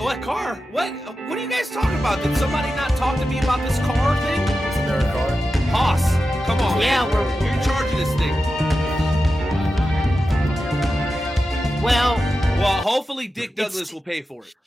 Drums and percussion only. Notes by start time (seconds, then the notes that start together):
1.83 kick, crash, muted conga
2.09 closed hi-hat, muted conga
2.24 closed hi-hat
2.36 kick, snare, clap, high conga
2.51 closed hi-hat
2.63 open hi-hat
2.78 closed hi-hat
2.89 kick, closed hi-hat
3.04 snare
3.17 closed hi-hat, muted conga
3.29 closed hi-hat
3.42 kick, snare, clap, high conga
3.56 closed hi-hat
3.69 open hi-hat, high conga
3.84 closed hi-hat
3.95 kick, closed hi-hat, muted conga
4.09 closed hi-hat
4.21 closed hi-hat, muted conga
4.36 closed hi-hat
4.48 kick, snare, clap, high conga
4.63 closed hi-hat
4.74 open hi-hat
4.88 closed hi-hat, low conga
5.00 kick, closed hi-hat
5.15 snare, closed hi-hat
5.29 closed hi-hat, muted conga
5.41 closed hi-hat
5.54 kick, snare, clap, high conga
5.80 open hi-hat, high conga
5.95 closed hi-hat
6.07 kick, closed hi-hat, muted conga
6.21 closed hi-hat
6.33 closed hi-hat, muted conga
6.47 closed hi-hat
6.60 kick, snare, clap, high conga
6.74 closed hi-hat
6.86 open hi-hat
7.01 closed hi-hat
7.12 kick, closed hi-hat
7.26 snare, closed hi-hat
7.40 closed hi-hat, muted conga
7.53 closed hi-hat
7.66 kick, snare, clap, high conga
7.80 closed hi-hat
7.92 open hi-hat, high conga
8.07 closed hi-hat
8.18 kick, closed hi-hat, muted conga
8.32 closed hi-hat
8.44 closed hi-hat, muted conga
8.59 closed hi-hat
8.71 kick, snare, clap, high conga
8.86 closed hi-hat
8.98 open hi-hat
9.13 closed hi-hat, low conga
9.25 kick, snare
9.51 high tom, muted conga
9.65 high tom
9.77 kick, mid tom, high conga
10.04 floor tom, high conga
10.18 floor tom
10.31 kick, closed hi-hat, muted conga
10.56 closed hi-hat, muted conga
10.71 closed hi-hat
10.83 kick, snare, clap, high conga
11.10 open hi-hat
11.25 closed hi-hat
11.36 kick, closed hi-hat
11.51 snare, closed hi-hat
11.65 closed hi-hat, muted conga
11.77 closed hi-hat
11.90 kick, snare, clap, high conga
12.04 closed hi-hat
12.16 open hi-hat, high conga
12.31 closed hi-hat
12.43 kick, closed hi-hat
12.57 closed hi-hat
12.69 closed hi-hat, muted conga